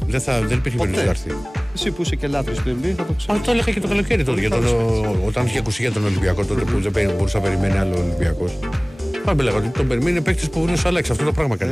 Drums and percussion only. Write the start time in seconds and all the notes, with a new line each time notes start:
0.02 kick
0.27 open hi-hat
0.53 kick, clap
0.79 open hi-hat
1.04 kick, clap
1.30 open hi-hat
1.55 kick, clap
1.81 open hi-hat
2.07 kick
2.32 open hi-hat
2.58 kick, clap
2.84 open hi-hat
3.09 kick
3.35 clap, open hi-hat
3.61 kick, clap
3.86 open hi-hat
4.12 kick
4.38 open hi-hat
4.63 kick, clap
4.89 kick, open hi-hat
5.14 kick, clap
5.40 open hi-hat
5.91 snare
6.06 snare
6.17 kick, crash, shaker
6.43 open hi-hat, shaker
6.58 shaker
6.68 kick, clap, shaker
6.94 open hi-hat, shaker
7.09 shaker
7.20 kick, shaker
7.45 clap, open hi-hat, shaker
7.60 shaker
7.71 kick, clap, shaker
7.96 open hi-hat, shaker
8.12 shaker
8.22 kick, shaker
8.48 open hi-hat, shaker
8.63 shaker
8.73 kick, clap, shaker
8.99 open hi-hat, shaker
9.14 shaker
9.25 kick, clap, shaker
9.50 open hi-hat, shaker
9.66 shaker
9.76 kick, clap, shaker
10.02 open hi-hat, shaker
10.17 shaker
10.27 kick, shaker
10.53 open hi-hat, shaker
10.68 shaker
10.79 kick, clap, shaker
11.04 open hi-hat, shaker
11.19 shaker
11.30 kick, shaker